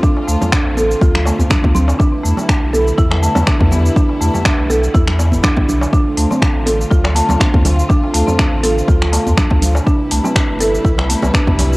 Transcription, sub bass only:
X:1
M:4/4
L:1/16
Q:"Swing 16ths" 1/4=122
K:Ddor
V:1 name="Sub bass" clef=bass
z2 D,, z2 A,,,2 z D,,2 z D,, z D,,2 z | z2 E,, z2 B,,,2 z E,,2 z E,, z E,,2 z | z2 E,, z2 B,,,2 z E,,3 E,,, z B,,,2 z | z2 D,, z2 A,,,2 z D,,2 z D,, z D,,2 z |
z2 D,, z2 A,,,2 z D,,2 z D,, z D,,2 z | z2 C,, z2 G,,,2 z C,,2 z C,, z C,,2 z |]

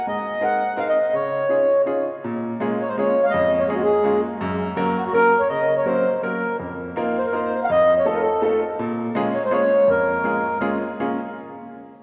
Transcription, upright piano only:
X:1
M:3/4
L:1/8
Q:"Swing" 1/4=165
K:Db
V:1 name="Upright piano"
A,,2 [CEAB] z [CEAB] z | D,2 [DEFA] z [DEFA] z | [K:Bbm] B,,2 [A,B,DFA] z [A,B,DFA] z | F,,2 [A,B,DFA] z [A,B,DFA] z |
G,,2 [G,B,DGB] z [G,B,DGB] z | D,2 [G,B,DGB] z [G,B,DGB] z | F,,2 [B,CEFB] z [B,CEFB] z | F,,2 [=A,CEF=A] z [A,CEFA] z |
B,,2 [A,B,DFA] z [A,B,DFA] z | F,,2 [A,B,DFA] z [A,B,DFA] z | [B,DFA] z4 z |]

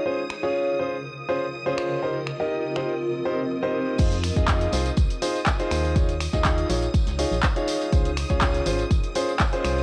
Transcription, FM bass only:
X:1
M:4/4
L:1/16
Q:1/4=122
K:Fm
V:1 name="FM bass" clef=bass
z16 | z16 | F,,3 F,,3 C,, z C,, z4 z E,,2- | E,,3 E,,3 B,,, z2 D,, z B,,, z4 |
D,,3 D,,3 A,,, z A,,, z4 z C,,2 |]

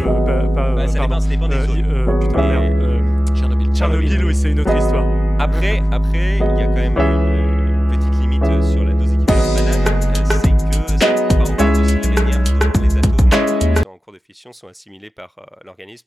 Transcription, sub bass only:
X:1
M:4/4
L:1/16
Q:1/4=104
K:G#m
V:1 name="Sub bass" clef=bass
G,,,16 | C,,16 | G,,,16 | C,,16 |
G,,,3 F,,,3 G,,,2 G,,,3 G,,, z2 G,,,2 | C,,3 B,,,3 C,,2 C,,3 B,,, z2 D,,2 |]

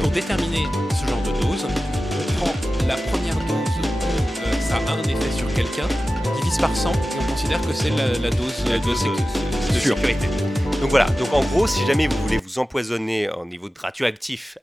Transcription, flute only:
X:1
M:4/4
L:1/16
Q:1/4=174
K:G
V:1 name="Flute"
d4 a2 b4 g6 | g2 f8 z6 | e4 g2 a6 g4 | f2 e12 z2 |
c4 g2 a2 b3 a3 g2 | a12 z4 | d4 a2 b4 g4 f2 | e2 d12 z2 |
d4 a2 b4 g4 a2 |]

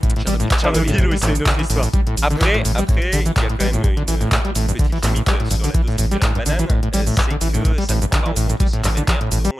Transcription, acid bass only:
X:1
M:4/4
L:1/16
Q:"Swing 16ths" 1/4=126
K:Gmix
V:1 name="Acid bass" clef=bass
A,, A,, G, A,, z D, E, A,, z G, A,, z D, E, A,, A,, | G, A,, z D, E, A,, A,, G, A,, z D, E, A,, A,, G, A,, | G,, D, E, A,, z G, A,, G,, D, E, A,, A,, G, A,, G,, D, | E, A,, A,, G, A,, G,, D, E, A,, A,, G, A,, G,, D, E, A,, |
z G, A,, G,, D, E, A,, A,, G, A,, G,, D, E, A,, A,, G, |]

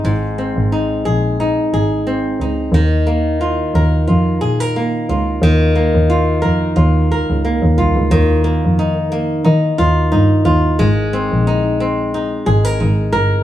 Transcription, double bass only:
X:1
M:4/4
L:1/16
Q:"Swing 16ths" 1/4=89
K:Ebmix
V:1 name="Double bass" clef=bass
A,,,3 A,,,3 B,,,3 z A,,,4 D,,2 | E,,4- E,, z E,,2 F,,2 B,,4 D,,2 | E,,3 E,,3 F,,2 E,,2 D,, D,, z E,, C,, D,, | E,,3 F,,4- F,, E,2 E,,2 G,,2 E,,2 |
A,,,3 B,,,6 z A,,,2 A,,,2 G,,,2 |]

